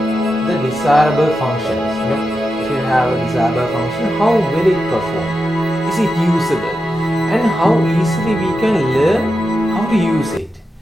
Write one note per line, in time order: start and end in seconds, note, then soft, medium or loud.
0.00 3.04 A3 medium
0.00 0.28 E4 medium
0.00 10.37 E4 medium
0.00 10.37 G#4 medium
0.00 5.38 B4 medium
0.00 10.37 C#5 medium
0.00 1.86 D#5 soft
0.00 3.05 E5 medium
0.00 1.15 F#5 medium
0.00 3.04 G#5 medium
0.96 3.85 E5 soft
1.65 4.54 C#5 soft
3.00 8.87 E3 medium
3.00 10.37 B5 medium
3.51 10.37 F#4 medium
7.65 10.37 E3 medium
8.90 10.37 A3 medium
10.05 10.37 B4 medium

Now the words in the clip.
the desirable functions. You know, if you have a desirable function, how well it performs. Is it usable? And how easily we can learn how to use it